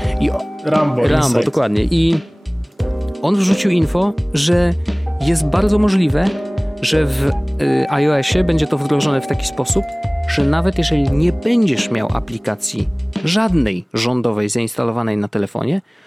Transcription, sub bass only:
X:1
M:4/4
L:1/16
Q:"Swing 16ths" 1/4=87
K:Cm
V:1 name="Sub bass" clef=bass
C,,2 z8 C,,2 z2 B,,, z | C,,2 z8 E,,2 D,,2 B,,,2 | C,,2 z6 C,,2 C,,2 z4 | C,,2 z8 E,,2 D,,2 B,,,2 |
C,,2 z8 C,,2 z2 B,,, z |]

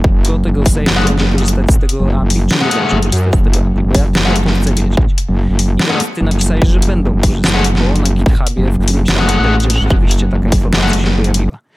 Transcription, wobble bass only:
X:1
M:4/4
L:1/16
Q:1/4=146
K:F#m
V:1 name="Wobble bass" clef=bass
F,,,4 F,,, F,,,3 F,,,8 | A,,, z2 F,,,2 F,,,3 z4 F,,,2 F,,2 | F,,,4 F,,, F,,,3 F,,,8 | A,,, z2 F,,,2 F,,,3 z4 F,,,4 |
F,,,4 F,,, F,,,3 F,,,8 | A,,, z2 F,,,2 F,,,3 F,,,3 A,,,4 G,,, | F,,,4 F,,, F,,,3 F,,,8 |]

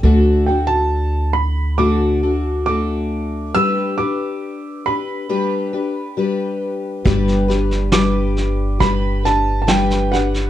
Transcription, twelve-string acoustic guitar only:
X:1
M:4/4
L:1/8
Q:1/4=68
K:G
V:1 name="Twelve-string acoustic guitar"
[D,A,DFA] [DFA]3 [D,A,DFA] [DFA] [A,DFA]2 | [G,DGB] [DGB]2 [DGB] [G,DGB] [DGB] [G,DGB]2 | [G,DGB] [DGB] [G,DGB]2 [G,DGB] [DGB] [G,DGB] [DGB] |]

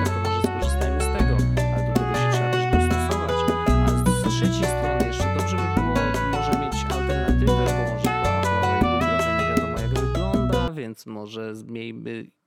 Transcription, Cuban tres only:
X:1
M:4/4
L:1/8
Q:1/4=158
K:Bdor
V:1 name="Cuban tres"
C A2 c2 A C2 | D2 F D2 F2 E- | E B2 e2 B E2 | D2 F D2 F2 C- |
C F2 A F c2 B | D2 F D2 F2 E- | E G2 B G e2 B |]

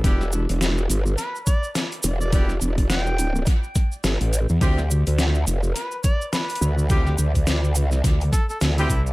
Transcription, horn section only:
X:1
M:4/4
L:1/16
Q:"Swing 16ths" 1/4=105
K:Ephr
V:1 name="Horn section"
[B,DEG] z12 z3 | [B,DEG] z12 z3 | [CEFG] z12 z3 | [CEFG] z12 [CEFG] z2 |]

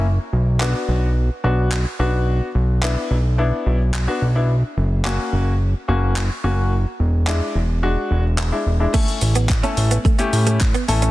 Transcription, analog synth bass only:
X:1
M:4/4
L:1/8
Q:1/4=108
K:Bm
V:1 name="Analog synth bass" clef=bass
F,,, B,,,2 B,,,2 B,,,2 B,,,- | B,,, B,,,2 B,,,2 B,,,2 B,,,- | B,,, F,,,2 F,,,2 F,,,2 F,,,- | F,,, E,,,2 E,,,2 E,,,2 E,,, |
[K:Amix] z A,,,2 A,,, z A,,2 A,,, |]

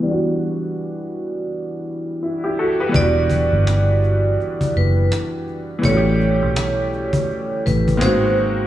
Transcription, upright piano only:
X:1
M:4/4
L:1/16
Q:"Swing 16ths" 1/4=83
K:Em
V:1 name="Upright piano"
z12 E [EG] [FA] [GB]- | [GB] z12 z3 | z16 |]
V:2 name="Upright piano"
[E,G,B,DF]16 | [E,G,B,DF]16 | [E,G,A,^CFG]12 [^D,^G,^A,^B,F]4 |]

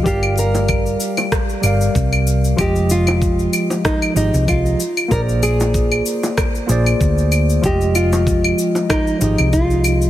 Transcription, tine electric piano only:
X:1
M:4/4
L:1/8
Q:"Swing 16ths" 1/4=95
K:Fdor
V:1 name="Tine electric piano"
[G,GBdf]4- [G,GBdf] [G,GBdf]3 | [F,A,FGe]4- [F,A,FGe] [F,FGAe]2 z | [B,FAcd]4- [B,FAcd] [B,FAcd]3 | [F,A,FGe]4- [F,A,FGe] [F,FGAe]3 |]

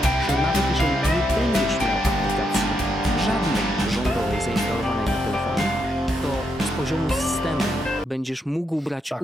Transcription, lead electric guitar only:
X:1
M:4/4
L:1/16
Q:1/4=119
K:Gdor
V:1 name="Lead electric guitar"
g2 g4 f2 e4 e2 g2- | g12- g2 z2 | [K:Fmix] [Af]2 [Af]2 [Af]2 [dg]2 [dg]2 [dg]2 f4 | z8 d6 c B |]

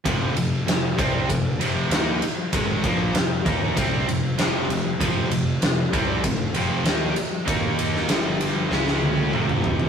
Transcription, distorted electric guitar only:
X:1
M:4/4
L:1/8
Q:1/4=97
K:Fm
V:1 name="Distorted electric guitar" clef=bass
[F,,C,F,] [F,,C,] [F,,C,] [C,G,C] [F,,C,] [F,,C,F,] [E,B,E] z | [A,,E,A,] [B,,F,B,] [F,,C,] [E,B,E] [C,G,C] [F,,C,] [F,,C,F,] [F,,C,] | [F,,C,F,] [F,,C,] [F,,C,] [C,G,C] [F,,C,] [F,,C,F,] [E,B,E] z | [E,B,E]2 [G,,=D,G,]2 [_D,A,D]2 [F,,C,F,]2 |]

